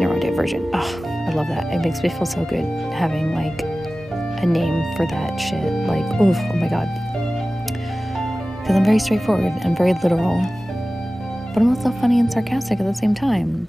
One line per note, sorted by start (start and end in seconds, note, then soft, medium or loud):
0.00 1.00 F2 medium
0.00 0.14 F3 soft
0.00 0.77 D4 medium
0.00 0.22 F4 soft
0.00 0.22 A4 soft
0.00 0.77 A#4 medium
0.25 0.67 D4 soft
0.51 0.75 F4 soft
0.51 0.75 A4 soft
0.51 1.00 A#4 medium
0.78 1.04 F3 soft
1.03 2.55 A#1 soft
1.03 2.54 D3 medium
1.03 1.52 F5 medium
1.03 1.31 A#5 medium
1.29 1.58 A5 soft
1.56 2.58 F2 soft
1.56 2.04 D5 medium
1.56 1.83 G5 medium
1.81 2.09 F5 soft
2.08 2.55 C5 medium
2.08 2.34 G5 soft
2.33 2.58 F5 soft
2.58 4.07 A#1 soft
2.58 4.07 D#3 medium
2.58 2.82 A#4 medium
2.58 3.11 G5 medium
2.84 3.56 C5 medium
3.09 4.11 G2 soft
3.09 3.37 D#5 medium
3.35 3.63 F5 soft
3.60 4.08 A#4 medium
3.60 3.87 G5 soft
3.86 4.10 D#5 soft
4.10 5.59 A#1 soft
4.10 7.10 G3 medium
4.10 4.63 D5 medium
4.10 4.58 F5 medium
4.61 5.63 F2 soft
4.61 5.09 D5 medium
4.61 5.14 A#5 medium
5.12 5.59 C5 medium
5.12 5.62 G5 medium
5.63 7.10 A#1 medium
5.63 5.87 A#4 medium
5.63 6.15 G5 medium
5.88 6.60 C5 medium
6.13 7.14 A#2 soft
6.13 6.40 F5 medium
6.38 6.66 D#5 medium
6.64 7.16 G5 medium
7.14 8.61 A#1 medium
7.14 10.13 C4 medium
7.14 8.11 D5 medium
7.14 7.41 F5 medium
7.39 7.67 G5 medium
7.65 8.66 F2 soft
7.65 7.91 F5 medium
7.89 8.17 G5 medium
8.15 8.41 F5 medium
8.15 8.62 A5 medium
8.40 8.64 D5 medium
8.65 10.14 A#1 soft
8.65 8.92 D#5 medium
8.65 9.64 G5 medium
8.91 9.17 F5 soft
9.16 10.18 G2 soft
9.16 9.43 D#5 medium
9.42 10.20 G5 soft
9.67 10.14 C5 medium
10.17 11.69 A#1 soft
10.17 13.08 G3 medium
10.17 10.65 F5 medium
10.17 10.45 A#5 soft
10.43 10.70 A5 soft
10.69 11.73 F2 soft
10.69 11.16 D5 medium
10.69 11.19 G5 soft
11.20 11.69 C5 soft
11.20 11.48 G5 soft
11.46 11.73 F5 soft
11.73 13.28 A#1 soft
11.73 12.22 C5 soft
11.73 13.04 G5 soft
12.27 13.32 A#2 soft
12.27 13.02 A#4 soft
13.32 13.40 A#1 soft
13.32 13.40 C4 soft
13.32 13.40 D5 soft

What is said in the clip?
neurodivergent oh i love that it makes me feel so good having like a name for that shit. Like, oh, oh my god. Because I'm very straightforward and very literal, but I'm also funny and sarcastic at the same time.